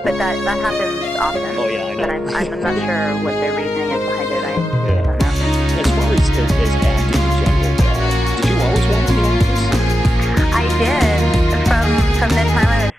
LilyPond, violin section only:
\new Staff \with { instrumentName = "Violin section" } { \time 4/4 \key des \major \tempo 4 = 93 des''4 ees''8 f''8 des''4 r4 | ges'16 aes'8. aes'8 bes'8 c''4. r8 | des'16 ees'8. f'16 ees'8. des'4 f'8. r16 | f'16 ges'8. aes'16 ges'8. f'4 aes'8. r16 |
ees'16 f'8. ges'16 f'8. ges'16 aes'8. bes'16 aes'8. | }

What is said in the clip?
but that that happens often. Oh, yeah, I know. But I'm I'm not sure what the reasoning is behind it. I Yeah. I don't know. As far as as acting in general, uh, did you always want to be an actress? I did from from the time I was